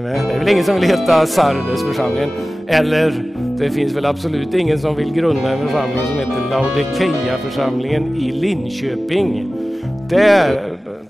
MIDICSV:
0, 0, Header, 1, 3, 480
1, 0, Start_track
1, 0, Tempo, 323974
1, 151, Time_signature, 4, 2, 24, 8
1, 15644, End_track
2, 0, Start_track
2, 0, Title_t, "Saxophone section"
2, 0, Program_c, 0, 65
2, 207, Note_on_c, 0, 69, 78
2, 209, Note_on_c, 0, 55, 64
2, 209, Note_on_c, 0, 60, 68
2, 216, Note_on_c, 0, 64, 66
2, 627, Note_off_c, 0, 69, 0
2, 628, Note_off_c, 0, 55, 0
2, 628, Note_off_c, 0, 60, 0
2, 632, Note_off_c, 0, 64, 0
2, 688, Note_on_c, 0, 67, 71
2, 690, Note_on_c, 0, 72, 73
2, 691, Note_on_c, 0, 64, 69
2, 694, Note_on_c, 0, 57, 63
2, 1108, Note_off_c, 0, 67, 0
2, 1109, Note_off_c, 0, 64, 0
2, 1109, Note_off_c, 0, 72, 0
2, 1111, Note_off_c, 0, 57, 0
2, 1137, Note_on_c, 0, 60, 74
2, 1143, Note_on_c, 0, 69, 70
2, 1145, Note_on_c, 0, 76, 91
2, 1147, Note_on_c, 0, 67, 66
2, 1595, Note_off_c, 0, 67, 0
2, 1603, Note_off_c, 0, 60, 0
2, 1603, Note_on_c, 0, 74, 76
2, 1606, Note_off_c, 0, 69, 0
2, 1607, Note_off_c, 0, 76, 0
2, 1609, Note_on_c, 0, 64, 75
2, 1612, Note_on_c, 0, 59, 71
2, 1613, Note_on_c, 0, 67, 60
2, 1736, Note_off_c, 0, 74, 0
2, 1740, Note_off_c, 0, 64, 0
2, 1743, Note_off_c, 0, 59, 0
2, 1743, Note_off_c, 0, 67, 0
2, 1926, Note_on_c, 0, 64, 68
2, 1931, Note_on_c, 0, 67, 58
2, 1932, Note_on_c, 0, 72, 69
2, 1935, Note_on_c, 0, 57, 61
2, 2063, Note_off_c, 0, 57, 0
2, 2067, Note_off_c, 0, 64, 0
2, 2079, Note_off_c, 0, 67, 0
2, 2080, Note_off_c, 0, 72, 0
2, 2080, Note_on_c, 0, 57, 69
2, 2085, Note_on_c, 0, 64, 72
2, 2091, Note_on_c, 0, 66, 78
2, 2091, Note_on_c, 0, 71, 88
2, 2855, Note_off_c, 0, 57, 0
2, 2858, Note_off_c, 0, 64, 0
2, 2861, Note_off_c, 0, 66, 0
2, 2861, Note_off_c, 0, 71, 0
2, 2867, Note_on_c, 0, 69, 79
2, 2875, Note_on_c, 0, 60, 65
2, 2876, Note_on_c, 0, 63, 64
2, 2881, Note_on_c, 0, 55, 68
2, 3758, Note_off_c, 0, 69, 0
2, 3762, Note_off_c, 0, 60, 0
2, 3763, Note_off_c, 0, 63, 0
2, 3765, Note_off_c, 0, 55, 0
2, 7897, Note_on_c, 0, 60, 67
2, 7898, Note_on_c, 0, 51, 67
2, 7900, Note_on_c, 0, 58, 65
2, 7904, Note_on_c, 0, 68, 70
2, 8310, Note_off_c, 0, 51, 0
2, 8310, Note_off_c, 0, 60, 0
2, 8311, Note_off_c, 0, 58, 0
2, 8314, Note_off_c, 0, 68, 0
2, 8350, Note_on_c, 0, 67, 63
2, 8361, Note_on_c, 0, 63, 66
2, 8362, Note_on_c, 0, 72, 85
2, 8364, Note_on_c, 0, 58, 67
2, 8802, Note_off_c, 0, 67, 0
2, 8813, Note_off_c, 0, 63, 0
2, 8813, Note_off_c, 0, 72, 0
2, 8814, Note_off_c, 0, 58, 0
2, 8820, Note_on_c, 0, 67, 71
2, 8824, Note_on_c, 0, 70, 69
2, 8828, Note_on_c, 0, 60, 71
2, 8828, Note_on_c, 0, 75, 92
2, 9250, Note_off_c, 0, 67, 0
2, 9252, Note_off_c, 0, 70, 0
2, 9254, Note_off_c, 0, 75, 0
2, 9255, Note_off_c, 0, 60, 0
2, 9304, Note_on_c, 0, 63, 72
2, 9305, Note_on_c, 0, 58, 68
2, 9306, Note_on_c, 0, 74, 82
2, 9312, Note_on_c, 0, 67, 70
2, 9585, Note_off_c, 0, 63, 0
2, 9586, Note_off_c, 0, 58, 0
2, 9586, Note_off_c, 0, 74, 0
2, 9589, Note_off_c, 0, 67, 0
2, 9617, Note_on_c, 0, 58, 61
2, 9618, Note_on_c, 0, 67, 61
2, 9619, Note_on_c, 0, 63, 62
2, 9622, Note_on_c, 0, 72, 73
2, 9760, Note_off_c, 0, 58, 0
2, 9760, Note_off_c, 0, 67, 0
2, 9761, Note_off_c, 0, 63, 0
2, 9763, Note_off_c, 0, 72, 0
2, 9789, Note_on_c, 0, 68, 72
2, 9803, Note_on_c, 0, 59, 79
2, 9803, Note_on_c, 0, 65, 82
2, 9804, Note_on_c, 0, 73, 89
2, 10495, Note_off_c, 0, 68, 0
2, 10502, Note_off_c, 0, 59, 0
2, 10502, Note_off_c, 0, 65, 0
2, 10503, Note_off_c, 0, 73, 0
2, 10553, Note_on_c, 0, 68, 74
2, 10560, Note_on_c, 0, 59, 78
2, 10561, Note_on_c, 0, 75, 87
2, 10567, Note_on_c, 0, 65, 72
2, 11441, Note_off_c, 0, 68, 0
2, 11444, Note_off_c, 0, 59, 0
2, 11444, Note_off_c, 0, 75, 0
2, 11447, Note_off_c, 0, 65, 0
2, 15371, Note_on_c, 0, 53, 57
2, 15372, Note_on_c, 0, 69, 71
2, 15373, Note_on_c, 0, 64, 55
2, 15379, Note_on_c, 0, 60, 57
2, 15644, Note_off_c, 0, 53, 0
2, 15644, Note_off_c, 0, 60, 0
2, 15644, Note_off_c, 0, 64, 0
2, 15644, Note_off_c, 0, 69, 0
2, 15644, End_track
3, 0, Start_track
3, 0, Title_t, "Upright piano"
3, 0, Program_c, 1, 0
3, 188, Note_on_c, 1, 36, 53
3, 584, Note_off_c, 1, 36, 0
3, 640, Note_on_c, 1, 57, 42
3, 648, Note_on_c, 1, 60, 38
3, 663, Note_on_c, 1, 64, 46
3, 954, Note_off_c, 1, 57, 0
3, 958, Note_off_c, 1, 60, 0
3, 966, Note_off_c, 1, 64, 0
3, 1133, Note_on_c, 1, 31, 53
3, 1536, Note_off_c, 1, 31, 0
3, 1615, Note_on_c, 1, 57, 42
3, 1617, Note_on_c, 1, 60, 40
3, 1627, Note_on_c, 1, 64, 50
3, 1921, Note_off_c, 1, 57, 0
3, 1922, Note_off_c, 1, 60, 0
3, 1927, Note_off_c, 1, 64, 0
3, 2094, Note_on_c, 1, 42, 53
3, 2100, Note_on_c, 1, 54, 56
3, 2495, Note_off_c, 1, 42, 0
3, 2499, Note_off_c, 1, 54, 0
3, 2566, Note_on_c, 1, 54, 42
3, 2577, Note_on_c, 1, 57, 37
3, 2583, Note_on_c, 1, 64, 48
3, 2876, Note_off_c, 1, 54, 0
3, 2882, Note_off_c, 1, 57, 0
3, 2885, Note_off_c, 1, 64, 0
3, 3038, Note_on_c, 1, 41, 55
3, 3041, Note_on_c, 1, 57, 58
3, 3446, Note_off_c, 1, 41, 0
3, 3448, Note_off_c, 1, 57, 0
3, 3515, Note_on_c, 1, 55, 49
3, 3517, Note_on_c, 1, 57, 45
3, 3520, Note_on_c, 1, 63, 42
3, 3525, Note_on_c, 1, 65, 53
3, 3830, Note_off_c, 1, 55, 0
3, 3831, Note_off_c, 1, 57, 0
3, 3833, Note_off_c, 1, 63, 0
3, 3835, Note_off_c, 1, 65, 0
3, 3996, Note_on_c, 1, 40, 58
3, 4405, Note_off_c, 1, 40, 0
3, 4457, Note_on_c, 1, 55, 44
3, 4465, Note_on_c, 1, 62, 39
3, 4471, Note_on_c, 1, 64, 44
3, 4781, Note_off_c, 1, 55, 0
3, 4785, Note_off_c, 1, 62, 0
3, 4788, Note_off_c, 1, 64, 0
3, 4962, Note_on_c, 1, 35, 55
3, 4963, Note_on_c, 1, 47, 53
3, 5368, Note_off_c, 1, 35, 0
3, 5368, Note_off_c, 1, 47, 0
3, 5445, Note_on_c, 1, 55, 46
3, 5455, Note_on_c, 1, 62, 44
3, 5467, Note_on_c, 1, 64, 56
3, 5754, Note_off_c, 1, 55, 0
3, 5760, Note_off_c, 1, 62, 0
3, 5765, Note_off_c, 1, 64, 0
3, 5934, Note_on_c, 1, 42, 54
3, 6334, Note_off_c, 1, 42, 0
3, 6416, Note_on_c, 1, 56, 43
3, 6420, Note_on_c, 1, 58, 39
3, 6420, Note_on_c, 1, 64, 39
3, 6425, Note_on_c, 1, 66, 46
3, 6720, Note_off_c, 1, 56, 0
3, 6721, Note_off_c, 1, 58, 0
3, 6721, Note_off_c, 1, 64, 0
3, 6724, Note_off_c, 1, 66, 0
3, 6886, Note_on_c, 1, 37, 52
3, 7290, Note_off_c, 1, 37, 0
3, 7364, Note_on_c, 1, 58, 42
3, 7365, Note_on_c, 1, 56, 49
3, 7365, Note_on_c, 1, 64, 40
3, 7367, Note_on_c, 1, 66, 53
3, 7673, Note_off_c, 1, 58, 0
3, 7674, Note_off_c, 1, 56, 0
3, 7674, Note_off_c, 1, 64, 0
3, 7675, Note_off_c, 1, 66, 0
3, 7845, Note_on_c, 1, 44, 56
3, 7848, Note_on_c, 1, 60, 51
3, 8249, Note_off_c, 1, 44, 0
3, 8250, Note_off_c, 1, 60, 0
3, 8317, Note_on_c, 1, 56, 46
3, 8329, Note_on_c, 1, 58, 38
3, 8331, Note_on_c, 1, 60, 36
3, 8336, Note_on_c, 1, 67, 48
3, 8630, Note_off_c, 1, 56, 0
3, 8636, Note_off_c, 1, 58, 0
3, 8636, Note_off_c, 1, 60, 0
3, 8639, Note_off_c, 1, 67, 0
3, 8797, Note_on_c, 1, 39, 55
3, 9204, Note_off_c, 1, 39, 0
3, 9270, Note_on_c, 1, 58, 43
3, 9274, Note_on_c, 1, 60, 41
3, 9276, Note_on_c, 1, 56, 46
3, 9280, Note_on_c, 1, 67, 51
3, 9586, Note_off_c, 1, 58, 0
3, 9588, Note_off_c, 1, 60, 0
3, 9589, Note_off_c, 1, 56, 0
3, 9591, Note_off_c, 1, 67, 0
3, 9752, Note_on_c, 1, 37, 49
3, 10162, Note_off_c, 1, 37, 0
3, 10226, Note_on_c, 1, 61, 34
3, 10228, Note_on_c, 1, 59, 44
3, 10230, Note_on_c, 1, 63, 40
3, 10236, Note_on_c, 1, 65, 47
3, 10544, Note_off_c, 1, 61, 0
3, 10545, Note_off_c, 1, 59, 0
3, 10546, Note_off_c, 1, 63, 0
3, 10549, Note_off_c, 1, 65, 0
3, 10705, Note_on_c, 1, 32, 55
3, 11118, Note_off_c, 1, 32, 0
3, 11183, Note_on_c, 1, 61, 46
3, 11185, Note_on_c, 1, 59, 49
3, 11188, Note_on_c, 1, 63, 42
3, 11198, Note_on_c, 1, 65, 53
3, 11503, Note_off_c, 1, 61, 0
3, 11504, Note_off_c, 1, 59, 0
3, 11505, Note_off_c, 1, 63, 0
3, 11510, Note_off_c, 1, 65, 0
3, 11678, Note_on_c, 1, 36, 58
3, 11689, Note_on_c, 1, 52, 53
3, 12085, Note_off_c, 1, 36, 0
3, 12091, Note_off_c, 1, 52, 0
3, 12166, Note_on_c, 1, 57, 42
3, 12171, Note_on_c, 1, 60, 41
3, 12174, Note_on_c, 1, 64, 47
3, 12475, Note_off_c, 1, 57, 0
3, 12477, Note_off_c, 1, 60, 0
3, 12479, Note_off_c, 1, 64, 0
3, 12645, Note_on_c, 1, 31, 52
3, 13050, Note_off_c, 1, 31, 0
3, 13120, Note_on_c, 1, 57, 45
3, 13125, Note_on_c, 1, 64, 55
3, 13126, Note_on_c, 1, 60, 44
3, 13432, Note_off_c, 1, 57, 0
3, 13435, Note_off_c, 1, 60, 0
3, 13435, Note_off_c, 1, 64, 0
3, 13600, Note_on_c, 1, 31, 61
3, 14008, Note_off_c, 1, 31, 0
3, 14082, Note_on_c, 1, 57, 46
3, 14086, Note_on_c, 1, 60, 42
3, 14094, Note_on_c, 1, 64, 50
3, 14394, Note_off_c, 1, 57, 0
3, 14396, Note_off_c, 1, 60, 0
3, 14400, Note_off_c, 1, 64, 0
3, 14552, Note_on_c, 1, 36, 57
3, 14964, Note_off_c, 1, 36, 0
3, 15023, Note_on_c, 1, 57, 47
3, 15029, Note_on_c, 1, 58, 43
3, 15032, Note_on_c, 1, 62, 40
3, 15033, Note_on_c, 1, 60, 44
3, 15038, Note_on_c, 1, 64, 54
3, 15345, Note_off_c, 1, 57, 0
3, 15348, Note_off_c, 1, 58, 0
3, 15350, Note_off_c, 1, 60, 0
3, 15350, Note_off_c, 1, 62, 0
3, 15353, Note_off_c, 1, 64, 0
3, 15508, Note_on_c, 1, 41, 63
3, 15644, Note_off_c, 1, 41, 0
3, 15644, End_track
0, 0, End_of_file